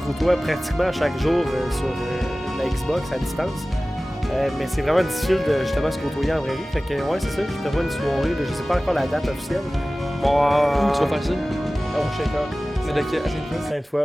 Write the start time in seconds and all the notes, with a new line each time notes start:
Already playing: C#2 C#3 G#3 B3 F4 F5
0.08 B3 F4 G#4 D#5, high conga
0.20 D#4, muted clean electric guitar stroke, kick, snare, closed hi-hat
0.33 muted clean electric guitar stroke, muted conga
0.45 D#2 B3 F4 G#4 C#5, open hi-hat, low conga
0.59 B3 F4 G#4 C#5
0.70 F4, kick, closed hi-hat, muted conga, low conga
0.84 muted clean electric guitar stroke
0.94 F2 C#3 G#3 B3 F4 G4 G#4 C#5 G#5, open hi-hat, high conga
1.02 G#4
1.09 muted clean electric guitar stroke
1.20 C#3 G#4, kick, snare, closed hi-hat, muted conga, high conga
1.34 muted clean electric guitar stroke, muted conga
1.44 F#1 C#3 F#3 A#3 C#4 F4 G#4 A#4 C#5 F5 A#5, open hi-hat, high conga, low conga
1.59 F1, muted clean electric guitar stroke
1.70 F#1 C#4 F4 F#4 A#4 C#5, kick, closed hi-hat, muted conga
1.84 muted clean electric guitar stroke, muted conga
1.95 F#1 C#4 F4 A#4 C#5, open hi-hat
2.10 C#4 F4 A#4 C#5, high conga
2.21 kick, snare, closed hi-hat
2.35 muted clean electric guitar stroke, muted conga
2.46 C#2 C#4 F4 A#4 C#5, open hi-hat, low conga
2.61 C#4 F4
2.71 kick, closed hi-hat, muted conga, low conga
2.86 muted clean electric guitar stroke
2.95 F#1 C#3 F#3 A#3 C#4 D#4 F4 A#4 C#5, open hi-hat, high conga
3.03 F4
3.10 muted clean electric guitar stroke
3.20 A#1, kick, snare, closed hi-hat, muted conga, high conga
3.36 muted clean electric guitar stroke
3.46 G1 C#4 F4 A#4 C#5, open hi-hat, high conga, low conga
3.60 muted clean electric guitar stroke
3.71 G#1 B2 D#3 F#3 G#3 B3 C#4 F#4 G#4 D#5 F#5, kick, closed hi-hat, muted conga
3.80 D#4
3.85 muted clean electric guitar stroke
3.96 G#1 B3 F#4 G#4 D#5, open hi-hat
4.11 B3 F#4 G#4 F5, high conga
4.23 G#4, kick, snare, closed hi-hat
4.37 muted clean electric guitar stroke
4.47 B1 B3 F#4 G#4 D#5, open hi-hat, low conga
4.62 B3 F#4 G#4 D#5
4.73 G#4, kick, closed hi-hat, low conga
4.87 muted clean electric guitar stroke
4.97 D#2 B2 F#3 G#3 B3 D#4 F#4 G#4 B4 D#5, open hi-hat, high conga
5.12 muted clean electric guitar stroke
5.22 G#2 G#4 C#5 G#5, kick, snare, closed hi-hat, high conga
5.36 muted clean electric guitar stroke, muted conga
5.47 G#1 B3 F#4 G#4 C#5 D#5, open hi-hat, high conga, low conga
5.61 D2, muted clean electric guitar stroke
5.72 D#2 C#3 F3 G3 A#3 C#4 D#4 G4 A#4 D#5 A#5, kick, closed hi-hat, muted conga
5.79 G3
5.87 muted clean electric guitar stroke
5.97 D#2 C#4 G4 A#4 D#5, open hi-hat
6.12 C#4 G4 A#4 D#5, high conga
6.22 muted clean electric guitar stroke, kick, snare, closed hi-hat
6.37 muted clean electric guitar stroke, muted conga
6.47 A#2 C#4 G4 A#4 D#5, open hi-hat, low conga
6.62 C#4 G4 A#4 D#5
6.72 kick, closed hi-hat, low conga
6.87 muted clean electric guitar stroke
6.97 D#2 C#3 G3 A#3 C#4 D#4 G4 A#4 D#5 G5, open hi-hat, high conga
7.12 muted clean electric guitar stroke
7.22 G2 A#4, kick, snare, closed hi-hat, muted conga, high conga
7.37 muted clean electric guitar stroke, muted conga
7.48 C2 C#4 G4 A#4 D#5, open hi-hat, high conga, low conga
7.62 muted clean electric guitar stroke
7.73 C#2 C#3 G#3 B3 D#4 F4 G#4 B4 C#5 D#5, kick, closed hi-hat
7.87 muted clean electric guitar stroke
7.98 C#2 B3 F4 G#4 C#5, open hi-hat
8.12 B3 F4 G#4 D#5, high conga
8.23 B4, kick, snare, closed hi-hat
8.37 muted clean electric guitar stroke, muted conga
8.47 D#2 B3 F4 G#4 C#5, open hi-hat, low conga
8.62 B3 F4 G#4 C#5
8.73 kick, closed hi-hat, low conga
8.87 muted clean electric guitar stroke, muted conga
8.98 F2 C#3 G#3 B3 F4 G#4 C#5, open hi-hat, high conga
9.13 muted clean electric guitar stroke
9.23 C#3, kick, snare, closed hi-hat, muted conga, high conga
9.37 muted clean electric guitar stroke
9.48 F#1 C#3 F#3 A3 A#3 C#4 F4 A#4 C#5, open hi-hat, high conga, low conga
9.56 A#3
9.63 F1, muted clean electric guitar stroke
9.74 F#1 C#4 F4 A#4 C#5, kick, closed hi-hat, muted conga
9.90 muted conga
9.98 F#1 C#4 F4 A#4 C#5, open hi-hat
10.12 C#4 F4 A#4 C#5, high conga
10.25 A#4, kick, snare, closed hi-hat
10.37 muted clean electric guitar stroke, muted conga
10.48 D#2 C#4 F4 A#4 C#5, open hi-hat, low conga
10.63 C#4 F4 A#4 C#5
10.74 C#2 C#3 G#3 B3 F4 G#4 F5, kick, snare, muted conga, low conga
10.88 muted clean electric guitar stroke, snare
10.99 F2 C#3 G#3 B3 D#4 F4 G#4 C#5, high conga
11.13 muted clean electric guitar stroke, snare
11.25 D#2 D#4, kick, snare, high conga
11.38 muted clean electric guitar stroke, muted conga
11.49 G1 B3 F4 G#4 C#5, snare, high conga, low conga
11.64 muted clean electric guitar stroke, snare
11.74 G#1 D#3 F#3 G#3 B3 D#4 F#4 G#4 D#5, kick, crash
12.00 G#1 B3 F#4 G#4 D#5, open hi-hat
12.12 B3 F#4 G#4 F5
12.25 D#3 F#3 G#3 B3 F#4, kick, snare, closed hi-hat
12.39 muted clean electric guitar stroke
12.50 B1 B3 F#4 G#4 D#5, open hi-hat
12.64 B3 F#4 G#4 D#5
12.75 F#4 F#5, kick, closed hi-hat
12.88 muted clean electric guitar stroke
12.99 D#2 B3 F#4 G#4 D#5, open hi-hat
13.14 muted clean electric guitar stroke
13.26 G#2 F4, kick, snare, closed hi-hat
13.39 muted clean electric guitar stroke
13.50 G#1 B3 D#4 F#4 G#4 D#5, open hi-hat
13.65 D2, muted clean electric guitar stroke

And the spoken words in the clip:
côtoie pratiquement chaque jour sur la Xbox à distance. Euh, mais c'est vraiment difficile de justement se côtoyer en vraie vie. Fait que ouais, c'est ça, je prévois une soirée. Là, je sais pas encore la date officielle. Où tu vas faire ça? Au Shaker. Mais de à Sainte-Foy? Sainte-Foy,